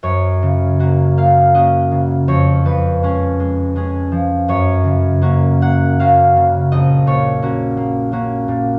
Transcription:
X:1
M:3/4
L:1/8
Q:1/4=82
K:F#
V:1 name="Harp"
c3 e d2 | c B4- B | c3 f e2 | d c4- c |]
V:2 name="Harp"
F,, C, [A,CF] A, [A,CF] C, | E,, E, [G,CG] G, [G,CG] E, | F,, C, [A,CF] A, [A,CF] C, | A,,, A,, [A,CF] A, [A,CF] A,, |]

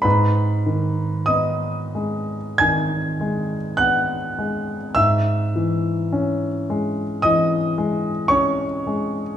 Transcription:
X:1
M:4/4
L:1/8
Q:1/4=52
K:G#m
V:1 name="Grand piano"
[Bb]2 [dd']2 [gg']2 [ff']2 | [ee']4 [dd']2 [cc']2 |]
V:2 name="Grand piano" clef=bass
G,, D, B, G, D, G, B, G, | G,, E, C G, E, G, C G, |]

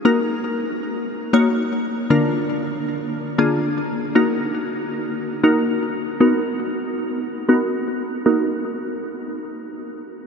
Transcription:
X:1
M:4/4
L:1/8
Q:1/4=117
K:Ebm
V:1 name="Synth pluck"
[B,EGB]3 z2 [B,EGd]2 z | [=D,B,=DFB]3 z2 [D,B,DFA]2 z | [B,EGB]3 z2 [B,EGB]2 z | [=B,^D^F^A]3 z2 [B,DFA]2 z |
[B,EGB] z6 z |]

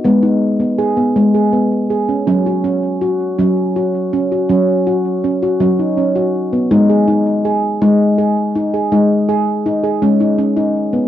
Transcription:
X:1
M:6/8
L:1/16
Q:3/8=54
K:F#mix
V:1 name="Handpan"
B, D2 B, G B,2 G B,2 G C | C F C2 F2 C2 F2 C F | C2 F2 C F C D C F2 B, | D G D2 G2 D2 G2 D G |
D2 G2 D G C D C D2 B, |]
V:2 name="Handpan" clef=bass
G,6 G,6 | F,6 F,6 | F,6 F,6 | G,6 G,6 |
G,6 G,6 |]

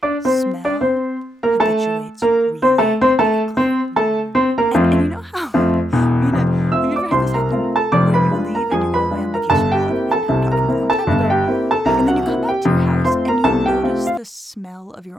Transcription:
X:1
M:2/4
L:1/16
Q:"Swing 16ths" 1/4=76
K:F
V:1 name="Grand piano"
[Ddd'] [Ccc']2 [Ddd'] [Ccc']3 [B,Bb] | [A,Aa]3 [B,Bb]2 [Ccc'] [A,Aa] [Ccc'] | [A,Aa]2 [Ccc']2 [A,Aa]2 [Ccc'] [B,Bb] | [F,,A,CF]2 z2 [F,,A,CF]2 z2 |
z2 [ee'] [dd'] [cc'] [Bb]2 [Aa] | [dd'] [_c_c']2 [Bb] [_A_a] [cc']2 [Bb] | [Aa] [Gg]2 [Aa]2 [Bb]2 [Aa]- | [Aa] [Gg]2 [Aa] [Bb] [_G_g]2 [=G=g] |
z2 [cc'] [Bb] [Aa] [Gg]2 [Ff] |]
V:2 name="Grand piano"
z8 | z8 | z8 | z6 [E,,,E,,]2 |
[F,,,F,,]2 [A,CF]2 [C,,C,]2 [A,CF]2 | [F,,,F,,]2 [_A,DF]2 [F,,F,]2 [A,DF]2 | [G,,,G,,]2 [B,CE]2 [C,,C,]2 [B,CE]2 | [G,,,G,,]2 [B,CE]2 [C,,C,]2 [B,CE]2 |
[F,,,F,,]2 [A,CF]2 [C,,C,]2 [A,CF]2 |]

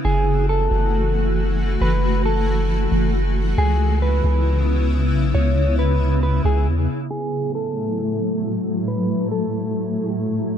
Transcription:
X:1
M:4/4
L:1/8
Q:1/4=136
K:F#m
V:1 name="Clean electric guitar"
G2 A6 | B2 A4 z2 | G2 B6 | c2 B2 B G z2 |
G2 A6 | B2 A4 z2 |]
V:2 name="Ambient pad"
[E,A,F]8- | [E,A,F]8 | [C,B,E]8- | [C,B,E]8 |
[A,,F,A,E]8- | [A,,F,A,E]8 |]
V:3 name="808-style bass" clef=bass
F,,,3 F,,,4- F,,, | F,,,4- F,,, F,,,3 | C,,3 C,,4 B,,, | C,,4- C,, C,, E,, z |
z8 | z8 |]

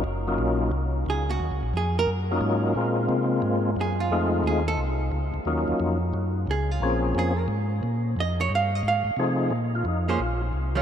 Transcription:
X:1
M:4/4
L:1/16
Q:"Swing" 1/4=178
K:Bbm
V:1 name="Hollow-body jazz guitar"
z12 A2 G2- | G4 A2 B2 z8 | z12 A2 F2- | F4 ^G2 =A2 z8 |
z12 A2 F2- | F4 A2 B2 z8 | e2 d2 f2 e2 f6- f z | z6 [B,DAc]2 z6 [E,G,DF]2 |]
V:2 name="Tonewheel organ"
z2 [G,B,DEF]6 z8 | z8 z2 [G,B,DEF]6 | [A,B,CF]8- [A,B,CF]2 z6 | [^G,=A,CEF]6 z8 z2 |
[G,B,DEF]6 z8 z2 | [F,B,CDA]6 z8 z2 | z12 [F,=A,CE^G]4 | z2 F2 E2 F2 F2 z4 F2 |]
V:3 name="Tonewheel organ" clef=bass
G,,,4 B,,,4 C,,4 D,,4 | (3E,,2 D,,2 B,,,2 F,,4 G,,4 A,,4 | B,,4 C,4 A,,4 G,,4 | F,,4 E,,4 C,,4 D,,2 D,,2 |
E,,2 E,,2 F,,4 G,,4 D,,4 | B,,,4 F,,4 A,,4 B,,4 | F,,4 =G,,4 ^G,,2 G,,2 C,4 | B,,4 F,,4 B,,,4 C,,4 |]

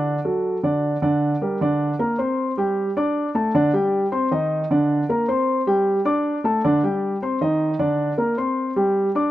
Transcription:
X:1
M:4/4
L:1/8
Q:1/4=155
K:Dphr
V:1 name="Grand piano"
[D,Dd] [^F,^FA]2 [D,Dd]2 [D,Dd]2 [G,GB] | [K:Gm] [D,Dd]2 [B,Bb] [Ccc']2 [G,Gg]2 [Ddd']- | [Ddd'] [A,Aa] [D,Dd] [G,Gg]2 [Ccc'] [E,Ee]2 | [D,Dd]2 [B,Bb] [Ccc']2 [G,Gg]2 [Ddd']- |
[Ddd'] [A,Aa] [D,Dd] [G,Gg]2 [Ccc'] [E,Ee]2 | [D,Dd]2 [B,Bb] [Ccc']2 [G,Gg]2 [Ddd'] |]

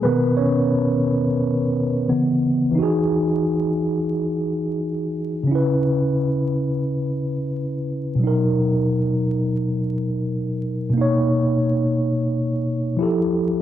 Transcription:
X:1
M:4/4
L:1/8
Q:"Swing 16ths" 1/4=88
K:B
V:1 name="Tine electric piano"
[B,B] [Cc]2 z4 z | [E,DFG]8 | [C,CEB]8 | [B,,F,DA]8 |
[B,,A,Dc]6 [=F,E=G=A]2 |]
V:2 name="Tine electric piano" clef=bass
[B,,D,A]6 [C,E,B,]2 | z8 | z8 | z8 |
z8 |]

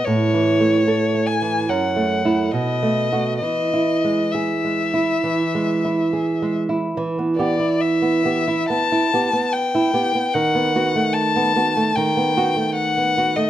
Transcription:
X:1
M:4/4
L:1/16
Q:1/4=73
K:E
V:1 name="Violin"
c6 g2 f4 d4 | d4 e8- e2 z2 | [K:Em] z2 d2 e4 a4 g4 | f4 a4 g4 f3 ^d |]
V:2 name="Nylon-string guitar"
(3A,,2 E,2 A,2 (3A2 A,2 E,2 (3F,,2 A,2 [A,E]2 (3B,,2 A,2 [A,F]2 | (3E,2 E2 G,2 (3G2 G,2 E2 (3E,2 G,2 E2 (3G2 G,2 E2 | [K:Em] E, B, [B,G] E2 B, [B,G] E B, E [B,G] B,2 E [B,G] B, | ^D, B, [B,F] A,2 B, [B,F] A, D, B, [B,F] A,2 B, [B,F] A, |]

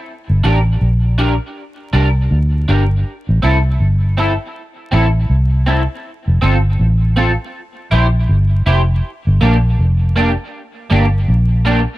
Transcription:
X:1
M:4/4
L:1/16
Q:"Swing 16ths" 1/4=80
K:Gdor
V:1 name="Clean electric guitar"
z2 [DGB]2 z2 [DGB]2 z2 [DGB]2 z2 [DGB]2 | z2 [CEA]2 z2 [CEA]2 z2 [CEA]2 z2 [CEA]2 | z2 [CFA]2 z2 [CFA]2 z2 [EGc]2 z2 [EGc]2 | z2 [B,DG]2 z2 [B,DG]2 z2 [B,DG]2 z2 [B,DG]2 |]
V:2 name="Fingered electric bass" clef=bass
z G,,, A,,,2 B,,,3 z3 C,,2 D,,2 G,,,2 | z A,,, C,,2 G,,,3 z3 A,,,2 C,,3 z | z F,,, G,,,2 A,,,3 z3 B,,,2 G,,,2 F,,,2 | z G,,, B,,,2 F,,,3 z3 G,,,2 B,,,3 z |]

